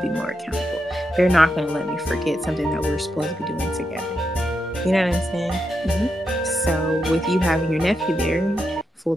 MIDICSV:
0, 0, Header, 1, 6, 480
1, 0, Start_track
1, 0, Key_signature, -2, "minor"
1, 0, Tempo, 767263
1, 807, Time_signature, 2, 2, 24, 8
1, 5512, End_track
2, 0, Start_track
2, 0, Title_t, "Charango"
2, 0, Program_c, 0, 24
2, 0, Note_on_c, 0, 69, 82
2, 0, Note_on_c, 0, 72, 84
2, 0, Note_on_c, 0, 77, 91
2, 80, Note_off_c, 0, 69, 0
2, 85, Note_off_c, 0, 72, 0
2, 88, Note_off_c, 0, 77, 0
2, 88, Note_on_c, 0, 69, 63
2, 93, Note_on_c, 0, 72, 61
2, 96, Note_on_c, 0, 77, 62
2, 201, Note_off_c, 0, 77, 0
2, 207, Note_off_c, 0, 69, 0
2, 209, Note_on_c, 0, 77, 50
2, 210, Note_off_c, 0, 72, 0
2, 220, Note_on_c, 0, 72, 42
2, 320, Note_off_c, 0, 72, 0
2, 320, Note_off_c, 0, 77, 0
2, 323, Note_on_c, 0, 69, 78
2, 328, Note_on_c, 0, 72, 80
2, 328, Note_on_c, 0, 77, 81
2, 562, Note_off_c, 0, 69, 0
2, 567, Note_off_c, 0, 72, 0
2, 567, Note_off_c, 0, 77, 0
2, 569, Note_on_c, 0, 69, 60
2, 574, Note_on_c, 0, 72, 63
2, 577, Note_on_c, 0, 77, 56
2, 686, Note_off_c, 0, 77, 0
2, 688, Note_off_c, 0, 69, 0
2, 691, Note_off_c, 0, 72, 0
2, 693, Note_on_c, 0, 77, 55
2, 700, Note_on_c, 0, 72, 48
2, 804, Note_off_c, 0, 72, 0
2, 806, Note_on_c, 0, 67, 82
2, 807, Note_off_c, 0, 77, 0
2, 810, Note_on_c, 0, 79, 80
2, 811, Note_on_c, 0, 70, 86
2, 813, Note_on_c, 0, 75, 82
2, 815, Note_on_c, 0, 82, 91
2, 1044, Note_off_c, 0, 79, 0
2, 1047, Note_off_c, 0, 67, 0
2, 1049, Note_off_c, 0, 70, 0
2, 1050, Note_off_c, 0, 75, 0
2, 1051, Note_off_c, 0, 82, 0
2, 1051, Note_on_c, 0, 79, 63
2, 1055, Note_on_c, 0, 70, 60
2, 1060, Note_on_c, 0, 75, 66
2, 1062, Note_on_c, 0, 82, 63
2, 1166, Note_off_c, 0, 82, 0
2, 1169, Note_off_c, 0, 79, 0
2, 1170, Note_off_c, 0, 75, 0
2, 1171, Note_off_c, 0, 70, 0
2, 1174, Note_on_c, 0, 82, 50
2, 1177, Note_on_c, 0, 75, 54
2, 1183, Note_on_c, 0, 70, 44
2, 1287, Note_off_c, 0, 70, 0
2, 1289, Note_off_c, 0, 82, 0
2, 1290, Note_off_c, 0, 75, 0
2, 1292, Note_on_c, 0, 67, 73
2, 1294, Note_on_c, 0, 79, 69
2, 1295, Note_on_c, 0, 70, 76
2, 1297, Note_on_c, 0, 75, 80
2, 1297, Note_on_c, 0, 82, 75
2, 1525, Note_off_c, 0, 79, 0
2, 1529, Note_off_c, 0, 70, 0
2, 1530, Note_off_c, 0, 67, 0
2, 1530, Note_off_c, 0, 75, 0
2, 1532, Note_off_c, 0, 82, 0
2, 1533, Note_on_c, 0, 79, 58
2, 1536, Note_on_c, 0, 70, 58
2, 1537, Note_on_c, 0, 75, 60
2, 1541, Note_on_c, 0, 82, 62
2, 1647, Note_off_c, 0, 82, 0
2, 1649, Note_off_c, 0, 75, 0
2, 1650, Note_off_c, 0, 79, 0
2, 1652, Note_off_c, 0, 70, 0
2, 1654, Note_on_c, 0, 82, 56
2, 1656, Note_on_c, 0, 75, 47
2, 1665, Note_on_c, 0, 70, 42
2, 1769, Note_off_c, 0, 70, 0
2, 1771, Note_off_c, 0, 82, 0
2, 1772, Note_off_c, 0, 75, 0
2, 1773, Note_on_c, 0, 67, 85
2, 1773, Note_on_c, 0, 79, 72
2, 1775, Note_on_c, 0, 74, 85
2, 1776, Note_on_c, 0, 70, 78
2, 1779, Note_on_c, 0, 82, 79
2, 2006, Note_off_c, 0, 79, 0
2, 2010, Note_off_c, 0, 67, 0
2, 2010, Note_off_c, 0, 70, 0
2, 2012, Note_off_c, 0, 74, 0
2, 2013, Note_off_c, 0, 82, 0
2, 2013, Note_on_c, 0, 79, 61
2, 2018, Note_on_c, 0, 70, 60
2, 2022, Note_on_c, 0, 74, 64
2, 2023, Note_on_c, 0, 82, 65
2, 2128, Note_off_c, 0, 82, 0
2, 2131, Note_off_c, 0, 79, 0
2, 2133, Note_off_c, 0, 70, 0
2, 2133, Note_off_c, 0, 74, 0
2, 2136, Note_on_c, 0, 82, 55
2, 2140, Note_on_c, 0, 74, 50
2, 2144, Note_on_c, 0, 70, 50
2, 2245, Note_off_c, 0, 74, 0
2, 2245, Note_off_c, 0, 82, 0
2, 2246, Note_off_c, 0, 70, 0
2, 2247, Note_on_c, 0, 67, 81
2, 2251, Note_on_c, 0, 79, 80
2, 2252, Note_on_c, 0, 74, 95
2, 2253, Note_on_c, 0, 70, 83
2, 2253, Note_on_c, 0, 82, 89
2, 2479, Note_off_c, 0, 79, 0
2, 2482, Note_off_c, 0, 70, 0
2, 2483, Note_off_c, 0, 74, 0
2, 2486, Note_off_c, 0, 82, 0
2, 2486, Note_on_c, 0, 79, 59
2, 2487, Note_off_c, 0, 67, 0
2, 2490, Note_on_c, 0, 70, 59
2, 2491, Note_on_c, 0, 74, 66
2, 2493, Note_on_c, 0, 82, 60
2, 2597, Note_off_c, 0, 82, 0
2, 2601, Note_off_c, 0, 74, 0
2, 2604, Note_off_c, 0, 70, 0
2, 2604, Note_on_c, 0, 82, 56
2, 2607, Note_off_c, 0, 79, 0
2, 2609, Note_on_c, 0, 74, 54
2, 2612, Note_on_c, 0, 70, 48
2, 2717, Note_off_c, 0, 70, 0
2, 2719, Note_off_c, 0, 74, 0
2, 2725, Note_on_c, 0, 70, 76
2, 2726, Note_off_c, 0, 82, 0
2, 2727, Note_on_c, 0, 74, 84
2, 2728, Note_on_c, 0, 77, 91
2, 2956, Note_off_c, 0, 70, 0
2, 2961, Note_off_c, 0, 74, 0
2, 2964, Note_on_c, 0, 70, 64
2, 2966, Note_off_c, 0, 77, 0
2, 2968, Note_on_c, 0, 74, 66
2, 2973, Note_on_c, 0, 77, 69
2, 3072, Note_off_c, 0, 77, 0
2, 3080, Note_on_c, 0, 77, 55
2, 3083, Note_off_c, 0, 74, 0
2, 3086, Note_off_c, 0, 70, 0
2, 3090, Note_on_c, 0, 74, 47
2, 3194, Note_off_c, 0, 74, 0
2, 3196, Note_on_c, 0, 70, 80
2, 3197, Note_off_c, 0, 77, 0
2, 3202, Note_on_c, 0, 74, 77
2, 3205, Note_on_c, 0, 77, 87
2, 3435, Note_off_c, 0, 70, 0
2, 3440, Note_off_c, 0, 74, 0
2, 3442, Note_on_c, 0, 70, 59
2, 3443, Note_off_c, 0, 77, 0
2, 3447, Note_on_c, 0, 74, 62
2, 3451, Note_on_c, 0, 77, 67
2, 3555, Note_off_c, 0, 77, 0
2, 3562, Note_off_c, 0, 74, 0
2, 3563, Note_on_c, 0, 77, 55
2, 3565, Note_off_c, 0, 70, 0
2, 3570, Note_on_c, 0, 74, 46
2, 3677, Note_off_c, 0, 74, 0
2, 3678, Note_off_c, 0, 77, 0
2, 3680, Note_on_c, 0, 67, 73
2, 3680, Note_on_c, 0, 79, 86
2, 3683, Note_on_c, 0, 70, 89
2, 3685, Note_on_c, 0, 74, 90
2, 3685, Note_on_c, 0, 82, 84
2, 3912, Note_off_c, 0, 79, 0
2, 3915, Note_off_c, 0, 70, 0
2, 3917, Note_off_c, 0, 74, 0
2, 3920, Note_off_c, 0, 82, 0
2, 3920, Note_on_c, 0, 79, 59
2, 3922, Note_on_c, 0, 70, 68
2, 3923, Note_off_c, 0, 67, 0
2, 3924, Note_on_c, 0, 74, 64
2, 3928, Note_on_c, 0, 82, 70
2, 4035, Note_off_c, 0, 82, 0
2, 4041, Note_off_c, 0, 74, 0
2, 4043, Note_off_c, 0, 79, 0
2, 4043, Note_on_c, 0, 82, 54
2, 4045, Note_off_c, 0, 70, 0
2, 4049, Note_on_c, 0, 74, 50
2, 4054, Note_on_c, 0, 70, 51
2, 4163, Note_off_c, 0, 70, 0
2, 4165, Note_off_c, 0, 82, 0
2, 4166, Note_on_c, 0, 67, 80
2, 4168, Note_off_c, 0, 74, 0
2, 4169, Note_on_c, 0, 79, 74
2, 4170, Note_on_c, 0, 70, 75
2, 4172, Note_on_c, 0, 82, 90
2, 4174, Note_on_c, 0, 74, 86
2, 4398, Note_off_c, 0, 79, 0
2, 4402, Note_off_c, 0, 70, 0
2, 4406, Note_off_c, 0, 67, 0
2, 4406, Note_off_c, 0, 74, 0
2, 4406, Note_off_c, 0, 82, 0
2, 4406, Note_on_c, 0, 79, 57
2, 4409, Note_on_c, 0, 70, 57
2, 4413, Note_on_c, 0, 74, 61
2, 4413, Note_on_c, 0, 82, 67
2, 4516, Note_off_c, 0, 82, 0
2, 4520, Note_off_c, 0, 74, 0
2, 4524, Note_off_c, 0, 70, 0
2, 4524, Note_on_c, 0, 82, 57
2, 4526, Note_off_c, 0, 79, 0
2, 4527, Note_on_c, 0, 74, 53
2, 4532, Note_on_c, 0, 70, 49
2, 4632, Note_off_c, 0, 70, 0
2, 4635, Note_off_c, 0, 82, 0
2, 4636, Note_on_c, 0, 67, 90
2, 4638, Note_off_c, 0, 74, 0
2, 4638, Note_on_c, 0, 79, 91
2, 4640, Note_on_c, 0, 70, 87
2, 4640, Note_on_c, 0, 75, 82
2, 4642, Note_on_c, 0, 82, 95
2, 4873, Note_off_c, 0, 79, 0
2, 4877, Note_off_c, 0, 70, 0
2, 4878, Note_off_c, 0, 75, 0
2, 4880, Note_on_c, 0, 79, 61
2, 4881, Note_off_c, 0, 67, 0
2, 4882, Note_off_c, 0, 82, 0
2, 4884, Note_on_c, 0, 70, 65
2, 4886, Note_on_c, 0, 75, 69
2, 4889, Note_on_c, 0, 82, 72
2, 4997, Note_off_c, 0, 82, 0
2, 4998, Note_off_c, 0, 75, 0
2, 5003, Note_off_c, 0, 79, 0
2, 5005, Note_off_c, 0, 70, 0
2, 5005, Note_on_c, 0, 82, 59
2, 5006, Note_on_c, 0, 75, 50
2, 5013, Note_on_c, 0, 70, 46
2, 5120, Note_off_c, 0, 75, 0
2, 5123, Note_off_c, 0, 70, 0
2, 5123, Note_on_c, 0, 67, 73
2, 5124, Note_on_c, 0, 79, 80
2, 5125, Note_off_c, 0, 82, 0
2, 5128, Note_on_c, 0, 75, 85
2, 5130, Note_on_c, 0, 70, 81
2, 5133, Note_on_c, 0, 82, 91
2, 5354, Note_off_c, 0, 79, 0
2, 5359, Note_off_c, 0, 70, 0
2, 5362, Note_off_c, 0, 75, 0
2, 5362, Note_off_c, 0, 82, 0
2, 5362, Note_on_c, 0, 79, 59
2, 5364, Note_off_c, 0, 67, 0
2, 5367, Note_on_c, 0, 70, 60
2, 5369, Note_on_c, 0, 75, 64
2, 5369, Note_on_c, 0, 82, 65
2, 5472, Note_off_c, 0, 82, 0
2, 5477, Note_off_c, 0, 75, 0
2, 5479, Note_off_c, 0, 70, 0
2, 5479, Note_on_c, 0, 82, 53
2, 5483, Note_off_c, 0, 79, 0
2, 5485, Note_on_c, 0, 75, 53
2, 5487, Note_on_c, 0, 70, 45
2, 5512, Note_off_c, 0, 70, 0
2, 5512, Note_off_c, 0, 75, 0
2, 5512, Note_off_c, 0, 82, 0
2, 5512, End_track
3, 0, Start_track
3, 0, Title_t, "Pan flute"
3, 0, Program_c, 1, 75
3, 0, Note_on_c, 1, 72, 94
3, 176, Note_off_c, 1, 72, 0
3, 337, Note_on_c, 1, 74, 97
3, 572, Note_off_c, 1, 74, 0
3, 580, Note_on_c, 1, 74, 85
3, 685, Note_off_c, 1, 74, 0
3, 705, Note_on_c, 1, 72, 81
3, 809, Note_off_c, 1, 72, 0
3, 823, Note_on_c, 1, 70, 90
3, 1270, Note_off_c, 1, 70, 0
3, 1297, Note_on_c, 1, 65, 75
3, 1540, Note_on_c, 1, 67, 81
3, 1549, Note_off_c, 1, 65, 0
3, 2008, Note_off_c, 1, 67, 0
3, 2012, Note_on_c, 1, 72, 73
3, 2066, Note_off_c, 1, 72, 0
3, 2259, Note_on_c, 1, 70, 75
3, 2477, Note_off_c, 1, 70, 0
3, 2495, Note_on_c, 1, 70, 78
3, 2613, Note_on_c, 1, 72, 75
3, 2622, Note_off_c, 1, 70, 0
3, 2733, Note_on_c, 1, 70, 88
3, 2742, Note_off_c, 1, 72, 0
3, 2967, Note_off_c, 1, 70, 0
3, 2971, Note_on_c, 1, 72, 79
3, 3025, Note_off_c, 1, 72, 0
3, 3203, Note_on_c, 1, 74, 84
3, 3428, Note_off_c, 1, 74, 0
3, 3448, Note_on_c, 1, 77, 89
3, 3558, Note_on_c, 1, 74, 85
3, 3568, Note_off_c, 1, 77, 0
3, 3672, Note_off_c, 1, 74, 0
3, 3676, Note_on_c, 1, 74, 97
3, 3904, Note_off_c, 1, 74, 0
3, 3915, Note_on_c, 1, 72, 103
3, 4402, Note_on_c, 1, 70, 86
3, 4411, Note_off_c, 1, 72, 0
3, 4521, Note_off_c, 1, 70, 0
3, 4525, Note_on_c, 1, 70, 79
3, 4631, Note_off_c, 1, 70, 0
3, 4635, Note_on_c, 1, 72, 95
3, 4863, Note_off_c, 1, 72, 0
3, 4879, Note_on_c, 1, 70, 82
3, 4916, Note_off_c, 1, 70, 0
3, 5002, Note_on_c, 1, 72, 90
3, 5338, Note_off_c, 1, 72, 0
3, 5362, Note_on_c, 1, 74, 93
3, 5512, Note_off_c, 1, 74, 0
3, 5512, End_track
4, 0, Start_track
4, 0, Title_t, "Nylon-string guitar"
4, 0, Program_c, 2, 24
4, 0, Note_on_c, 2, 53, 69
4, 330, Note_on_c, 2, 60, 54
4, 335, Note_on_c, 2, 65, 49
4, 337, Note_on_c, 2, 69, 58
4, 783, Note_off_c, 2, 53, 0
4, 795, Note_off_c, 2, 60, 0
4, 796, Note_off_c, 2, 65, 0
4, 798, Note_off_c, 2, 69, 0
4, 811, Note_on_c, 2, 51, 66
4, 1286, Note_on_c, 2, 58, 52
4, 1290, Note_on_c, 2, 63, 48
4, 1292, Note_on_c, 2, 67, 57
4, 1745, Note_off_c, 2, 51, 0
4, 1753, Note_off_c, 2, 58, 0
4, 1754, Note_off_c, 2, 63, 0
4, 1755, Note_off_c, 2, 67, 0
4, 1767, Note_on_c, 2, 43, 68
4, 2246, Note_on_c, 2, 55, 48
4, 2248, Note_on_c, 2, 58, 46
4, 2253, Note_on_c, 2, 62, 54
4, 2702, Note_off_c, 2, 43, 0
4, 2712, Note_off_c, 2, 55, 0
4, 2714, Note_off_c, 2, 58, 0
4, 2716, Note_off_c, 2, 62, 0
4, 2723, Note_on_c, 2, 46, 69
4, 2967, Note_on_c, 2, 62, 52
4, 3200, Note_off_c, 2, 62, 0
4, 3211, Note_on_c, 2, 65, 61
4, 3442, Note_off_c, 2, 65, 0
4, 3450, Note_on_c, 2, 62, 56
4, 3660, Note_off_c, 2, 46, 0
4, 3682, Note_off_c, 2, 62, 0
4, 3687, Note_on_c, 2, 43, 71
4, 3928, Note_on_c, 2, 58, 55
4, 4160, Note_off_c, 2, 58, 0
4, 4170, Note_on_c, 2, 62, 65
4, 4401, Note_off_c, 2, 62, 0
4, 4409, Note_on_c, 2, 58, 61
4, 4621, Note_off_c, 2, 43, 0
4, 4641, Note_off_c, 2, 58, 0
4, 4647, Note_on_c, 2, 51, 71
4, 4885, Note_on_c, 2, 63, 59
4, 5118, Note_off_c, 2, 63, 0
4, 5129, Note_on_c, 2, 67, 65
4, 5360, Note_off_c, 2, 67, 0
4, 5374, Note_on_c, 2, 63, 60
4, 5512, Note_off_c, 2, 51, 0
4, 5512, Note_off_c, 2, 63, 0
4, 5512, End_track
5, 0, Start_track
5, 0, Title_t, "Bombo"
5, 322, Note_on_c, 9, 43, 67
5, 385, Note_off_c, 9, 43, 0
5, 567, Note_on_c, 9, 37, 54
5, 567, Note_on_c, 9, 43, 50
5, 629, Note_off_c, 9, 37, 0
5, 629, Note_off_c, 9, 43, 0
5, 682, Note_on_c, 9, 43, 53
5, 744, Note_off_c, 9, 43, 0
5, 803, Note_on_c, 9, 43, 73
5, 866, Note_off_c, 9, 43, 0
5, 1282, Note_on_c, 9, 43, 68
5, 1345, Note_off_c, 9, 43, 0
5, 1525, Note_on_c, 9, 37, 55
5, 1525, Note_on_c, 9, 43, 47
5, 1587, Note_off_c, 9, 37, 0
5, 1587, Note_off_c, 9, 43, 0
5, 1645, Note_on_c, 9, 43, 56
5, 1708, Note_off_c, 9, 43, 0
5, 1765, Note_on_c, 9, 43, 75
5, 1828, Note_off_c, 9, 43, 0
5, 2002, Note_on_c, 9, 37, 53
5, 2065, Note_off_c, 9, 37, 0
5, 2243, Note_on_c, 9, 43, 69
5, 2306, Note_off_c, 9, 43, 0
5, 2482, Note_on_c, 9, 37, 58
5, 2544, Note_off_c, 9, 37, 0
5, 2600, Note_on_c, 9, 43, 64
5, 2663, Note_off_c, 9, 43, 0
5, 2721, Note_on_c, 9, 43, 81
5, 2783, Note_off_c, 9, 43, 0
5, 2956, Note_on_c, 9, 43, 56
5, 3019, Note_off_c, 9, 43, 0
5, 3198, Note_on_c, 9, 43, 78
5, 3261, Note_off_c, 9, 43, 0
5, 3437, Note_on_c, 9, 37, 64
5, 3437, Note_on_c, 9, 43, 62
5, 3500, Note_off_c, 9, 37, 0
5, 3500, Note_off_c, 9, 43, 0
5, 3673, Note_on_c, 9, 43, 91
5, 3736, Note_off_c, 9, 43, 0
5, 3920, Note_on_c, 9, 37, 57
5, 3920, Note_on_c, 9, 43, 58
5, 3983, Note_off_c, 9, 37, 0
5, 3983, Note_off_c, 9, 43, 0
5, 4155, Note_on_c, 9, 43, 79
5, 4217, Note_off_c, 9, 43, 0
5, 4398, Note_on_c, 9, 37, 56
5, 4398, Note_on_c, 9, 43, 60
5, 4461, Note_off_c, 9, 37, 0
5, 4461, Note_off_c, 9, 43, 0
5, 4637, Note_on_c, 9, 43, 76
5, 4700, Note_off_c, 9, 43, 0
5, 4877, Note_on_c, 9, 37, 54
5, 4877, Note_on_c, 9, 43, 54
5, 4939, Note_off_c, 9, 37, 0
5, 4939, Note_off_c, 9, 43, 0
5, 5120, Note_on_c, 9, 43, 68
5, 5182, Note_off_c, 9, 43, 0
5, 5367, Note_on_c, 9, 37, 56
5, 5367, Note_on_c, 9, 43, 53
5, 5429, Note_off_c, 9, 37, 0
5, 5429, Note_off_c, 9, 43, 0
5, 5512, End_track
6, 0, Start_track
6, 0, Title_t, "Drums"
6, 98, Note_on_c, 9, 82, 62
6, 161, Note_off_c, 9, 82, 0
6, 331, Note_on_c, 9, 82, 82
6, 394, Note_off_c, 9, 82, 0
6, 813, Note_on_c, 9, 82, 86
6, 876, Note_off_c, 9, 82, 0
6, 1051, Note_on_c, 9, 82, 64
6, 1114, Note_off_c, 9, 82, 0
6, 1288, Note_on_c, 9, 82, 88
6, 1350, Note_off_c, 9, 82, 0
6, 1768, Note_on_c, 9, 82, 96
6, 1831, Note_off_c, 9, 82, 0
6, 2011, Note_on_c, 9, 82, 67
6, 2074, Note_off_c, 9, 82, 0
6, 2246, Note_on_c, 9, 82, 92
6, 2309, Note_off_c, 9, 82, 0
6, 2486, Note_on_c, 9, 82, 66
6, 2548, Note_off_c, 9, 82, 0
6, 2726, Note_on_c, 9, 82, 99
6, 2788, Note_off_c, 9, 82, 0
6, 2969, Note_on_c, 9, 82, 68
6, 3032, Note_off_c, 9, 82, 0
6, 3209, Note_on_c, 9, 82, 98
6, 3271, Note_off_c, 9, 82, 0
6, 3449, Note_on_c, 9, 82, 71
6, 3511, Note_off_c, 9, 82, 0
6, 3692, Note_on_c, 9, 82, 97
6, 3754, Note_off_c, 9, 82, 0
6, 3931, Note_on_c, 9, 82, 73
6, 3994, Note_off_c, 9, 82, 0
6, 4170, Note_on_c, 9, 82, 106
6, 4233, Note_off_c, 9, 82, 0
6, 4414, Note_on_c, 9, 82, 75
6, 4476, Note_off_c, 9, 82, 0
6, 4649, Note_on_c, 9, 82, 104
6, 4711, Note_off_c, 9, 82, 0
6, 4884, Note_on_c, 9, 82, 73
6, 4946, Note_off_c, 9, 82, 0
6, 5125, Note_on_c, 9, 82, 95
6, 5187, Note_off_c, 9, 82, 0
6, 5366, Note_on_c, 9, 82, 69
6, 5429, Note_off_c, 9, 82, 0
6, 5512, End_track
0, 0, End_of_file